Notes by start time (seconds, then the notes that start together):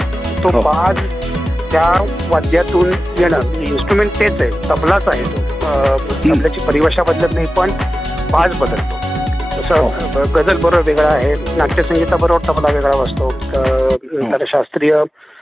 Already playing: G#2 B2 E3 B3 E4
0.00 C#5, kick, clap, closed hi-hat
0.13 G#3 B3 E4 B4 E5, cross-stick, closed hi-hat
0.24 E2 G#4, open hi-hat
0.37 E2 E4, closed hi-hat, high conga
0.49 G#3 B3 E4 B4 E5, kick, closed hi-hat
0.62 C#5, closed hi-hat
0.72 E2 C#4, open hi-hat, high conga
0.86 E2 G#3, closed hi-hat, low conga, high woodblock
0.97 G#4, kick, clap, closed hi-hat
1.10 E4, closed hi-hat
1.22 E1 G#3 B3 E4 B4 E5, open hi-hat
1.34 E2 C#5, cross-stick, closed hi-hat, high conga, low conga
1.46 C#4, kick, closed hi-hat, swell
1.59 G#3, cross-stick, closed hi-hat, high woodblock
1.70 E2 G#3 B3 E4 G#4 B4 E5, open hi-hat, high woodblock
1.83 E1 E4, closed hi-hat
1.95 kick, clap, closed hi-hat
2.08 G#3 B3 E4 B4 C#5 E5, closed hi-hat
2.19 E2 C#4, open hi-hat, high conga
2.32 E2 G#3, closed hi-hat, high conga
2.44 G#2 C#3 G#3 C#4 E4 G#4 C#5 E5, kick, closed hi-hat, crash, shaker
2.56 G#3, closed hi-hat, shaker
2.68 C#2 G#4, open hi-hat
2.81 C#2 E4, closed hi-hat, low conga, shaker
2.92 kick, clap, closed hi-hat, shaker
3.05 C#5, closed hi-hat, shaker
3.17 G#1 G#3 C#4 E4 B4 C#5 E5, clap, open hi-hat
3.30 C#2 G#3, cross-stick, closed hi-hat, high conga, low conga, shaker
3.41 G#4, kick, closed hi-hat, shaker
3.54 E4, closed hi-hat, shaker
3.66 C#2 G#3 C#4 E4 C#5 E5, cross-stick, open hi-hat
3.78 B1 C#5, closed hi-hat, high woodblock, shaker
3.90 C#4 C#5, kick, clap, closed hi-hat, shaker
4.03 G#3 C#4 E4 C#5 E5, cross-stick, closed hi-hat, shaker
4.14 C#2 G#4, open hi-hat
4.27 C#2 E4, closed hi-hat, high conga, shaker
4.39 G#3 C#4 E4 F#4 B4 C#5 E5, kick, closed hi-hat, shaker
4.52 C#5, closed hi-hat, shaker
4.63 C#2 C#4, open hi-hat, high conga
4.76 C#2 G#3, closed hi-hat, low conga, high woodblock, shaker
4.87 G#4, kick, clap, closed hi-hat, shaker
5.00 E4, closed hi-hat, shaker
5.12 G#1 G#3 C#4 E4 C#5 E5, open hi-hat
5.25 C#2 C#5, closed hi-hat, high conga, low conga, shaker
5.36 C#4, kick, closed hi-hat, shaker
5.49 G#3, cross-stick, closed hi-hat, high woodblock, shaker
5.61 C#2 G#3 C#4 E4 G#4 C#5 E5, open hi-hat, high woodblock
5.74 B1 E4, closed hi-hat, shaker
5.85 kick, clap, closed hi-hat, shaker
5.98 G#3 C#4 E4 C#5 E5, closed hi-hat, shaker
6.10 C#2 C#4, open hi-hat, high conga
6.22 C#2 G#3, closed hi-hat, high conga, shaker
6.34 B2 F#3 B3 C#4 F#4 G#4 B4 C#5 F#5, kick, closed hi-hat, shaker
6.47 E4, closed hi-hat, shaker
6.58 F#1, open hi-hat
6.70 F#1 C#5, closed hi-hat, low conga, shaker
6.82 C#4, kick, clap, closed hi-hat, shaker
6.95 G#3, closed hi-hat, shaker
7.07 F#2 B3 C#4 F#4 G#4 C#5 D#5 F#5, clap, open hi-hat
7.20 F#1 E4, cross-stick, closed hi-hat, high conga, low conga, shaker
7.32 kick, closed hi-hat, shaker
7.44 C#5, closed hi-hat, shaker
7.56 F#1 B3 C#4 F#4 C#5 F#5, cross-stick, open hi-hat
7.69 E1 G#3, closed hi-hat, high woodblock, shaker
7.80 G#4 F#5, kick, clap, closed hi-hat, shaker
7.93 B3 C#4 E4 F#4 C#5 F#5, cross-stick, closed hi-hat, shaker
8.05 F#1, open hi-hat
8.17 F#1 C#5, closed hi-hat, high conga, shaker
8.29 B3 C#4 F#4 C#5 F#5, kick, closed hi-hat, shaker
8.42 G#3, closed hi-hat, shaker
8.53 F#1 G#4, open hi-hat, high conga
8.66 F#1 E4, closed hi-hat, low conga, high woodblock, shaker
8.78 kick, clap, closed hi-hat, shaker
8.91 C#5, closed hi-hat, shaker
9.02 F#2 B3 C#4 F#4 C#5 F#5, open hi-hat
9.15 F#1 G#3, closed hi-hat, high conga, low conga, shaker
9.27 G#4, kick, closed hi-hat, shaker
9.39 E4, cross-stick, closed hi-hat, high woodblock, shaker
9.50 F#1 B3 C#4 F#4 C#5 F#5, open hi-hat, high woodblock
9.64 E1 C#4, closed hi-hat, shaker
9.75 C#4, kick, clap, closed hi-hat, shaker
9.88 B3 C#4 F#4 C#5 F#5, closed hi-hat, shaker
10.00 F#1 B3, open hi-hat, high conga
10.13 F#1 C#4, closed hi-hat, high conga, shaker
10.24 G#2 E3 G#3 C#4 E4 G#4 C#5 E5, kick, closed hi-hat, shaker
10.37 C#5, closed hi-hat, shaker
10.49 C#2 C#4, open hi-hat
10.61 C#2 G#3, closed hi-hat, low conga, shaker
10.73 G#4, kick, clap, closed hi-hat, shaker
10.86 closed hi-hat, shaker
10.97 G#1 G#3 C#4 E4 B4 C#5 E5, clap, open hi-hat
11.10 C#2 C#5, cross-stick, closed hi-hat, high conga, low conga, shaker
11.22 C#4, kick, closed hi-hat, shaker
11.35 G#3, closed hi-hat, shaker
11.46 C#2 G#3 C#4 E4 G#4 C#5 E5, cross-stick, open hi-hat
11.59 B1, closed hi-hat, high woodblock, shaker
11.70 E4 C#5, kick, clap, closed hi-hat, shaker
11.83 G#3 C#4 E4 C#5 E5, cross-stick, closed hi-hat, shaker
11.95 C#2 C#4, open hi-hat
12.08 C#2 G#3, closed hi-hat, high conga, shaker
12.19 G#4, kick, closed hi-hat, shaker
12.32 closed hi-hat, shaker
12.43 C#2 E4, open hi-hat, high conga
12.57 C#2 C#5, closed hi-hat, low conga, high woodblock, shaker
12.68 C#4, kick, clap, closed hi-hat, shaker
12.81 G#3, closed hi-hat, shaker
12.93 G#1 G#4, open hi-hat
13.05 C#2, closed hi-hat, high conga, low conga, shaker
13.17 E4, kick, closed hi-hat, shaker
13.30 C#5, cross-stick, closed hi-hat, high woodblock, shaker
13.41 C#2 C#4, open hi-hat, high woodblock
13.54 B1 G#3, closed hi-hat, shaker
13.65 G#4, kick, clap, closed hi-hat, shaker
13.79 closed hi-hat, shaker
13.90 C#2 E4, open hi-hat, high conga